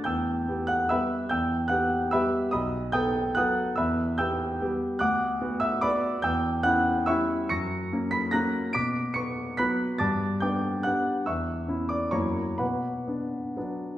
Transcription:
<<
  \new Staff \with { instrumentName = "Grand piano" } { \time 3/4 \key e \dorian \tempo 4 = 143 <g'' e''' g'''>4. <fis'' fis'''>8 <e'' b'' e'''>4 | <g'' e''' g'''>4 <fis'' fis'''>4 <e'' b'' e'''>4 | <dis'' b'' dis'''>4 <g'' dis''' g'''>4 <fis'' dis''' fis'''>4 | <e'' b'' e'''>4 <g'' e''' g'''>4 r4 |
\key b \minor <fis'' d''' fis'''>4. <e'' e'''>8 <d'' b'' d'''>4 | <g'' e''' g'''>4 <fis'' fis'''>4 <e'' cis''' e'''>4 | <cis''' ais''' cis''''>4. <b'' b'''>8 <ais'' fis''' ais'''>4 | <d''' b''' d''''>4 <cis''' cis''''>4 <b'' fis''' b'''>4 |
<a'' d''' a'''>4 <g'' d''' g'''>4 <fis'' fis'''>4 | <e'' cis''' e'''>4. <d'' d'''>8 <cis'' ais'' cis'''>4 | <b' fis'' b''>2. | }
  \new Staff \with { instrumentName = "Grand piano" } { \time 3/4 \key e \dorian e,4 <b g'>4 <g b g'>4 | e,4 <b g'>4 <g b g'>4 | b,,4 <b a'>4 <fis b a'>4 | e,4 <b g'>4 <g b g'>4 |
\key b \minor d,4 <b fis'>4 <b fis'>4 | e,4 <cis' e'>4 <g cis' e'>4 | fis,4 <ais cis'>4 <fis ais cis'>4 | b,4 b4 <fis b>4 |
g,4 <b d'>4 <g b d'>4 | e,4 <cis' e'>4 <fis, fis ais e'>4 | b,4 <b d'>4 <fis b d'>4 | }
>>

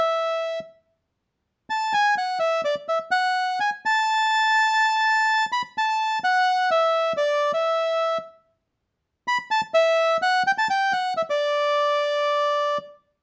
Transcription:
\new Staff \with { instrumentName = "Bandoneon" } { \time 4/4 \key d \major \tempo 4 = 127 e''4~ e''16 r2 r16 a''8 | gis''8 fis''8 e''8 d''8 e''8 fis''4 gis''8 | a''2.~ a''8 b''8 | a''4 fis''4 e''4 d''8. e''16~ |
e''4~ e''16 r2 r16 b''8 | a''8 e''4 fis''8 g''16 a''16 g''8 fis''8 e''16 d''16~ | d''2. r4 | }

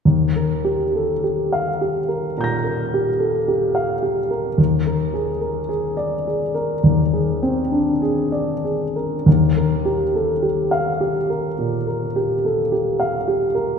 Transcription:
\new Staff \with { instrumentName = "Grand piano" } { \time 4/4 \key ees \major \tempo 4 = 52 << { r4 r16 f''8 r16 <bes'' g''' bes'''>2 | r4 r16 d''8 r2 r16 | r4 r16 f''8 r2 r16 | } \\ { ees,16 bes'16 g'16 a'16 g'8 g'16 bes'16 bes,16 bes'16 g'16 a'16 g'16 f''16 g'16 bes'16 | ees,16 bes'16 aes'16 bes'16 aes'8 aes'16 bes'16 ees,16 aes'16 c'16 d'16 aes'16 d''16 aes'16 bes'16 | ees,16 bes'16 g'16 a'16 g'8 g'16 bes'16 bes,16 bes'16 g'16 a'16 g'16 f''16 g'16 bes'16 | } >> }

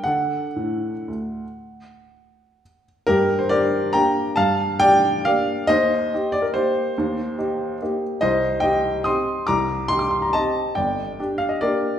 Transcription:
\new Staff \with { instrumentName = "Upright piano" } { \time 3/4 \key g \minor \tempo 4 = 139 << { fis''2.~ | fis''2~ fis''8 r8 | <g' bes'>8. c''16 <bes' d''>4 <g'' bes''>4 | <f'' a''>4 <d'' g''>4 <d'' f''>4 |
<c'' ees''>4. d''16 bes'16 <g' c''>4~ | <g' c''>2~ <g' c''>8 r8 | <c'' ees''>4 <ees'' g''>4 <c''' ees'''>4 | <bes'' d'''>4 c'''16 d'''16 c'''16 bes''16 <ees'' a''>4 |
<d'' g''>4. f''16 ees''16 <bes' d''>4 | } \\ { <d d' a'>4 a,4 d,4 | r2. | g,4 <d' g'>4 <bes d' g'>4 | g,4 <d' g'>4 <bes d' g'>4 |
ees,4 <ees' g'>4 <bes ees'>4 | ees,4 <ees' g'>4 <bes ees' g'>4 | c,4 <ees' g'>4 <c' ees' g'>4 | c,4 <ees' g'>4 <c' ees' g'>4 |
g,,4 <d' g'>4 <bes d' g'>4 | } >> }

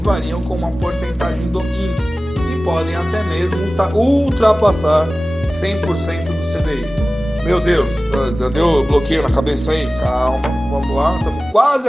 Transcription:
<<
  \new Staff \with { instrumentName = "Lead electric guitar" } { \time 6/8 \key b \major \tempo 4. = 52 r4 cis''16 b'16 dis''8 cis''8 ais'16 gis'16 | fis'8 e'16 fis'16 fis'8 b'8 r8 b'8~ | b'8 cis''8 d''8 e''8 d''8 b'16 d''16~ | d''8 dis''8 cis''16 a'16 b'8 cis''4 |
r8 dis''8 fis''16 gis''8. ais''8 gis''16 fis''16 | }
  \new Staff \with { instrumentName = "Tine electric piano" } { \time 6/8 \key b \major <b, ais dis' cis''>4 r8 <b, ais dis' cis''>4 r8 | <e cis' fis' gis'>4 r8 <e cis' fis' gis' b'>4 r8 | <e d' fis' gis' cis''>4 r8 <e d' fis' gis' b'>4 r8 | <a, cis gis ais' b'>4 r8 <a, gis cis' b'>4 r8 |
<b, ais dis' cis''>4 r8 <b, ais cis' dis' cis''>4 r8 | }
  \new Staff \with { instrumentName = "Tonewheel organ" } { \time 6/8 \key b \major r2. | r2. | r2. | r2. |
<b, ais dis'>2. | }
  \new Staff \with { instrumentName = "Analog synth bass" } { \clef bass \time 6/8 \key b \major b,,2~ b,,8 dis,8 | e,2~ e,8 dis,8 | e,2~ e,8 fis,,8 | a,,2~ a,,8 a,,8 |
b,,2~ b,,8 dis,8 | }
  \new DrumStaff \with { instrumentName = "Drums" } \drummode { \time 6/8 <hh bd>8 hh8 <hh bd>8 <hh ss>8 hh8 <hh bd>8 | <hh bd>8 hh8 hh8 <hh ss>8 hh8 <hh bd>8 | <hh bd>8 hh8 <hh bd>8 <hh ss>8 hh8 <hh bd>8 | <hh bd>8 hh8 hh8 <hh ss>8 hh8 <hh bd>8 |
<hh bd>8 hh8 <hh bd>8 <hc hh>8 hh8 <hh bd>8 | }
>>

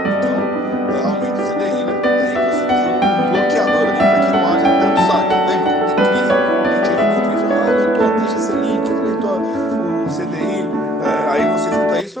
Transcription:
\new Staff \with { instrumentName = "Grand piano" } { \time 6/8 \key g \major \tempo 4. = 60 << { d''2~ d''8 r8 | \key d \major d''8 e''8 fis''8 g''8 d''8 d''8 | e''8 fis''8 g''8 a''8 fis''8 fis''8 | b'8 cis''8 d''8 e''8. cis''16 b'8 |
a'2~ a'8 r8 | r4. a'8 e''8 d''8 | } \\ { g16 b16 g'16 d'16 b16 g'16 g16 b16 g'16 d'16 b16 g'16 | b16 b16 fis'16 d'16 b16 fis'16 g16 b16 g'16 d'16 b16 g'16 | g16 cis'16 a'16 e'16 cis'16 a'16 fis16 d'16 a'16 fis'16 d'16 a'16 | g16 b16 g'16 e'16 b16 g'16 gis16 b16 e'16 d'16 b16 e'16 |
a16 a16 e'16 cis'16 a16 e'16 a16 a16 e'16 cis'16 a16 e'16 | d8 <a d' fis'>8 <a d' fis'>8 <a d' fis'>8 <a d' fis'>8 <a d' fis'>8 | } >> }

